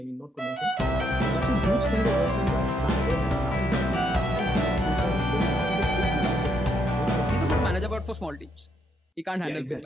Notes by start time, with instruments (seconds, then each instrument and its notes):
0.39 violin E5
0.58 violin F#5
0.79 picked electric bass C2, overdriven electric guitar C3 G3 C4 E4 G4, clean electric guitar C3, violin E5, kick, closed hi-hat
1.00 clean electric guitar C4, violin G5, closed hi-hat
1.10 picked electric bass C2, overdriven electric guitar C3 G3 C4 E4 G4
1.20 picked electric bass C2, clean electric guitar E4, violin E5, snare, closed hi-hat
1.42 picked electric bass C2, overdriven electric guitar G3 C4 E4 G4, clean electric guitar G4, violin E5, kick, closed hi-hat
1.63 picked electric bass C2, clean electric guitar G3, violin D5, kick, closed hi-hat
1.83 picked electric bass C2, overdriven electric guitar C3 G3 C4, clean electric guitar D4, violin E5, closed hi-hat
1.87 overdriven electric guitar E4 G4
1.94 clean electric guitar E4
2.04 picked electric bass C2, clean electric guitar C4, violin D5, snare, closed hi-hat
2.16 overdriven electric guitar C4 E4 G4
2.25 picked electric bass B1, clean electric guitar G4, violin C5, closed hi-hat
2.47 picked electric bass C2, clean electric guitar C3, overdriven electric guitar C3 G3 C4 E4 G4, violin C5, kick, closed hi-hat
2.68 clean electric guitar C4, closed hi-hat
2.78 picked electric bass C2, overdriven electric guitar C3 G3 C4 E4 G4
2.88 picked electric bass C2, clean electric guitar D4, snare, closed hi-hat
3.00 clean electric guitar E4
3.09 picked electric bass C2, overdriven electric guitar G3 C4 E4 G4, clean electric guitar G4, kick, closed hi-hat
3.31 picked electric bass C2, clean electric guitar G3, kick, closed hi-hat
3.50 picked electric bass C2, overdriven electric guitar C3 G3 C4 E4 G4, clean electric guitar E4, closed hi-hat
3.72 picked electric bass C2, clean electric guitar C4, violin E5, snare, closed hi-hat
3.83 overdriven electric guitar C4 E4 G4
3.93 picked electric bass A1, clean electric guitar G4, violin F#5, closed hi-hat
4.14 picked electric bass B1, overdriven electric guitar B2 G3 B3 D4 F#4, clean electric guitar B2, violin E5, kick, closed hi-hat
4.35 clean electric guitar B3, violin G5, closed hi-hat
4.46 picked electric bass B1, overdriven electric guitar B2 G3 B3 D4 F#4
4.55 picked electric bass B1, clean electric guitar D4, snare, closed hi-hat
4.60 violin E5
4.76 picked electric bass B1, overdriven electric guitar G3 B3 D4 F#4, kick, closed hi-hat
4.82 violin F#5
4.98 picked electric bass B1, clean electric guitar G3, violin G5, kick, closed hi-hat
5.18 picked electric bass B1, overdriven electric guitar B2 G3 B3 D4, clean electric guitar D4, closed hi-hat
5.40 picked electric bass B1, clean electric guitar B3, snare, closed hi-hat
5.53 overdriven electric guitar B3 D4
5.61 picked electric bass A1, closed hi-hat
5.82 picked electric bass B1, overdriven electric guitar B2 G3 B3 D4, clean electric guitar B2, kick, closed hi-hat
6.03 clean electric guitar B3, kick, closed hi-hat
6.13 picked electric bass B1, overdriven electric guitar B2 G3 B3 D4
6.23 picked electric bass B1, clean electric guitar D4, snare, closed hi-hat
6.44 picked electric bass B1, overdriven electric guitar G3 B3 D4, kick, closed hi-hat
6.66 picked electric bass B1, clean electric guitar G3, kick, closed hi-hat
6.86 picked electric bass B1, overdriven electric guitar B2 G3 B3 D4 F#4, clean electric guitar D4, closed hi-hat
7.07 picked electric bass B1, clean electric guitar B3, snare, closed hi-hat
7.17 overdriven electric guitar B3 D4 F#4
7.28 picked electric bass F#1, clean electric guitar F#4, kick, open hi-hat
7.49 picked electric bass G1, overdriven electric guitar G3 A3 D4 F#4 B4, clean electric guitar G3 A3 D4 F#4 B4, kick, floor tom